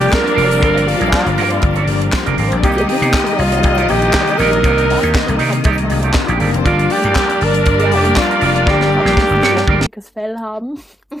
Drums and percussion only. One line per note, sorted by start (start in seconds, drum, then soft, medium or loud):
0.01 closed hi-hat medium
0.13 kick loud
0.13 snare loud
0.13 clap loud
0.27 closed hi-hat soft
0.38 open hi-hat medium
0.51 closed hi-hat medium
0.63 kick loud
0.63 closed hi-hat medium
0.77 closed hi-hat soft
0.88 open hi-hat medium
1.01 closed hi-hat soft
1.13 kick loud
1.13 snare loud
1.13 clap loud
1.27 closed hi-hat soft
1.38 open hi-hat medium
1.50 closed hi-hat medium
1.62 kick loud
1.62 closed hi-hat medium
1.76 closed hi-hat soft
1.87 open hi-hat medium
2.01 closed hi-hat medium
2.13 kick loud
2.13 snare loud
2.13 clap loud
2.26 closed hi-hat soft
2.38 open hi-hat medium
2.52 closed hi-hat medium
2.63 kick loud
2.63 closed hi-hat medium
2.78 closed hi-hat soft
2.89 open hi-hat medium
3.02 closed hi-hat soft
3.13 kick loud
3.13 snare loud
3.13 clap loud
3.27 closed hi-hat soft
3.39 open hi-hat medium
3.52 closed hi-hat medium
3.63 kick loud
3.63 closed hi-hat medium
3.78 closed hi-hat soft
3.89 open hi-hat medium
4.02 closed hi-hat soft
4.13 kick loud
4.13 snare loud
4.13 clap loud
4.28 closed hi-hat soft
4.39 open hi-hat medium
4.53 closed hi-hat medium
4.64 kick loud
4.64 closed hi-hat medium
4.78 closed hi-hat medium
4.90 open hi-hat medium
5.03 closed hi-hat soft
5.15 kick loud
5.15 snare loud
5.15 clap loud
5.28 closed hi-hat soft
5.39 open hi-hat medium
5.53 closed hi-hat medium
5.64 kick loud
5.64 closed hi-hat medium
5.78 closed hi-hat soft
5.90 open hi-hat medium
6.03 closed hi-hat medium
6.14 kick loud
6.14 snare loud
6.14 clap medium
6.28 closed hi-hat soft
6.40 open hi-hat medium
6.54 closed hi-hat medium
6.66 kick loud
6.66 closed hi-hat medium
6.79 closed hi-hat soft
6.90 open hi-hat medium
7.03 closed hi-hat medium
7.15 kick loud
7.15 snare loud
7.15 clap loud
7.30 closed hi-hat soft
7.41 open hi-hat medium
7.54 closed hi-hat medium
7.66 kick loud
7.66 closed hi-hat medium
7.79 closed hi-hat soft
7.92 open hi-hat medium
8.05 closed hi-hat medium
8.16 kick loud
8.16 snare loud
8.16 clap loud
8.31 closed hi-hat soft
8.41 open hi-hat medium
8.56 closed hi-hat medium
8.67 kick loud
8.67 snare medium
8.81 snare medium
9.06 snare medium
9.17 kick loud
9.17 snare medium
9.43 snare medium
9.57 snare medium
9.68 kick loud
9.81 snare medium